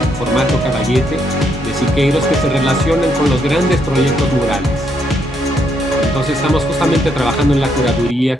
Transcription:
Already playing: analog synth bass B1, string section D#3 F#3 C#4 F#4, supersaw synth F#3 B3 D#4 B4 D#5, grand piano D#5
0.03 kick, closed hi-hat, cabasa
0.15 closed hi-hat, cabasa
0.26 analog synth bass B1, supersaw synth F#3 B3 D#4 B4 C#5, grand piano C#5, open hi-hat
0.38 closed hi-hat, cabasa
0.49 analog synth bass B1, supersaw synth F#3 B3 D#4 B4 D#5, grand piano D#5, kick, snare, closed hi-hat, cabasa
0.61 analog synth bass B1, supersaw synth F#3 B3 D#4 B4 D#5, grand piano D#5, closed hi-hat, cabasa
0.72 open hi-hat
0.84 closed hi-hat, cabasa
0.95 analog synth bass F#1, string section C#3 G#3 A#3, supersaw synth F#3 A#3 C#4 G#4 C#5, grand piano C#5, kick, closed hi-hat, cabasa
1.07 closed hi-hat, cabasa
1.19 open hi-hat
1.30 closed hi-hat, cabasa
1.41 kick, snare, closed hi-hat, cabasa
1.53 closed hi-hat, cabasa
1.65 open hi-hat
1.76 closed hi-hat, cabasa
1.88 analog synth bass F#1, supersaw synth F#3 A#3 C#4 G#4 C#5, grand piano C#5, kick, closed hi-hat, cabasa
1.99 closed hi-hat, cabasa
2.11 open hi-hat
2.22 analog synth bass F#1, supersaw synth F#3 A#3 C#4 G#4 C#5, grand piano C#5, closed hi-hat, cabasa
2.34 analog synth bass F#1, supersaw synth F#3 A#3 C#4 G#4 D#5, grand piano D#5, kick, snare, closed hi-hat, cabasa
2.45 closed hi-hat, cabasa
2.57 open hi-hat
2.69 closed hi-hat, cabasa
2.80 analog synth bass F#1, supersaw synth F#3 A#3 C#4 G#4 C#5, grand piano C#5, kick, closed hi-hat, cabasa
2.92 closed hi-hat, cabasa
3.03 open hi-hat
3.15 closed hi-hat, cabasa
3.26 kick, snare, closed hi-hat, cabasa
3.38 closed hi-hat, cabasa
3.49 open hi-hat
3.61 closed hi-hat, cabasa
3.72 kick, closed hi-hat, cabasa
3.84 closed hi-hat, cabasa
3.95 analog synth bass F#1, supersaw synth F#3 A#3 C#4 G#4 A#4, grand piano A#4, snare, open hi-hat
4.07 closed hi-hat, cabasa
4.18 analog synth bass F#1, supersaw synth F#3 A#3 C#4 G#4 C#5, grand piano C#5, kick, snare, closed hi-hat, cabasa
4.30 analog synth bass F#1, supersaw synth F#3 A#3 C#4 G#4 C#5, grand piano C#5, closed hi-hat, cabasa
4.42 open hi-hat
4.53 closed hi-hat, cabasa
4.65 analog synth bass C#2, supersaw synth F3 G#3 C#4 G#4 C#5, string section F3 F4, grand piano C#5, kick, closed hi-hat, cabasa
4.76 closed hi-hat, cabasa
4.88 open hi-hat
4.99 closed hi-hat, cabasa
5.11 kick, snare, closed hi-hat, cabasa
5.22 closed hi-hat, cabasa
5.34 open hi-hat
5.45 closed hi-hat, cabasa
5.57 analog synth bass C#2, supersaw synth F3 G#3 C#4 G#4 C#5, grand piano C#5, kick, closed hi-hat, cabasa
5.68 closed hi-hat, cabasa
5.80 open hi-hat
5.91 analog synth bass C#2, supersaw synth F3 G#3 C#4 G#4 C#5, grand piano C#5, closed hi-hat, cabasa
6.03 analog synth bass C#2, supersaw synth F3 G#3 C#4 D#5, grand piano D#5, kick, snare, closed hi-hat, cabasa
6.15 closed hi-hat, cabasa
6.26 open hi-hat
6.38 closed hi-hat, cabasa
6.49 analog synth bass C#2, supersaw synth F3 G#3 C#4 G#4 C#5, grand piano C#5, kick, closed hi-hat, cabasa
6.61 closed hi-hat, cabasa
6.72 open hi-hat
6.84 closed hi-hat, cabasa
6.95 kick, snare, closed hi-hat, cabasa
7.07 closed hi-hat, cabasa
7.18 open hi-hat
7.30 closed hi-hat, cabasa
7.42 kick, closed hi-hat, cabasa
7.53 closed hi-hat, cabasa
7.65 analog synth bass C#2, supersaw synth F3 G#3 C#4 G#4 B4, grand piano B4, open hi-hat
7.76 closed hi-hat, cabasa
7.87 analog synth bass C#2, supersaw synth F3 G#3 C#4 C#5, grand piano C#5, kick, snare, closed hi-hat, cabasa
7.99 analog synth bass C#2, supersaw synth F3 G#3 C#4 G#4 C#5, grand piano C#5, closed hi-hat, cabasa

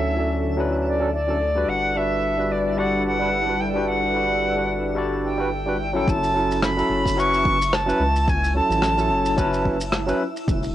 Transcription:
Already playing: analog synth bass D2, analog synth pad D3 A3 E4 A4, tine electric piano F#3 C#4 D4 A4, synth texture E4 E5, flute E5
0.16 tine electric piano F#3 C#4 D4 A4
0.57 tine electric piano F#3 C#4 D4 B4
0.88 flute D5
0.99 tine electric piano F#3 C#4 D4 A4
1.14 flute D5
1.28 tine electric piano F#3 C#4 D4 A4
1.55 tine electric piano G3 D4 F#4 B4
1.67 analog synth bass G1, analog synth pad G3 D4 A4 B4, flute F#5
1.95 tine electric piano G3 D4 F#4 B4, flute E5
2.37 tine electric piano G3 D4 F#4 B4
2.52 flute D5
2.77 tine electric piano G3 D4 F#4 D5, flute F#5
3.07 flute F#5
3.19 tine electric piano G3 D4 F#4 B4
3.46 tine electric piano G3 D4 F#4 B4
3.61 flute G5
3.74 tine electric piano G3 D4 F#4 B4
3.88 flute F#5
4.14 tine electric piano G3 D4 F#4 B4
4.56 tine electric piano G3 D4 F#4 B4
4.95 tine electric piano G3 D4 F#4 D5
5.25 flute G5
5.38 tine electric piano G3 D4 F#4 B4
5.66 tine electric piano G3 D4 F#4 B4
5.93 tine electric piano F#3 C#4 E4 A4
6.07 analog synth bass F#1, synth texture E4 E5, flute A5, kick, shaker
6.23 open hi-hat, shaker
6.34 tine electric piano F#3 C#4 E4 A4
6.51 open hi-hat, shaker
6.62 flute B5, cross-stick, shaker
6.77 tine electric piano F#3 C#4 E4 A4, open hi-hat, shaker
6.90 analog synth bass F#1
7.06 kick, open hi-hat, shaker
7.17 tine electric piano F#3 C#4 E4 B4, flute C#6, shaker
7.33 open hi-hat, shaker
7.45 kick
7.61 open hi-hat, shaker
7.73 flute A5, cross-stick, shaker
7.86 tine electric piano F#3 C#4 E4 B4, open hi-hat, shaker
8.00 analog synth bass C#2
8.15 open hi-hat, shaker
8.28 flute G#5, kick, shaker
8.43 open hi-hat, shaker
8.54 tine electric piano F#3 C#4 E4 A4, flute A5
8.70 analog synth bass A1, open hi-hat, shaker
8.82 cross-stick, shaker
8.97 tine electric piano F#3 C#4 E4 A4, open hi-hat, shaker
9.10 analog synth bass F#1
9.25 open hi-hat, shaker
9.36 tine electric piano F#3 C#4 E4 B4, kick, shaker
9.53 open hi-hat, shaker
9.65 kick
9.80 open hi-hat, shaker
9.92 cross-stick, shaker
10.07 tine electric piano F#3 C#4 E4 B4, open hi-hat, shaker
10.36 open hi-hat, shaker
10.47 analog synth bass E1, kick, shaker
10.62 open hi-hat, shaker

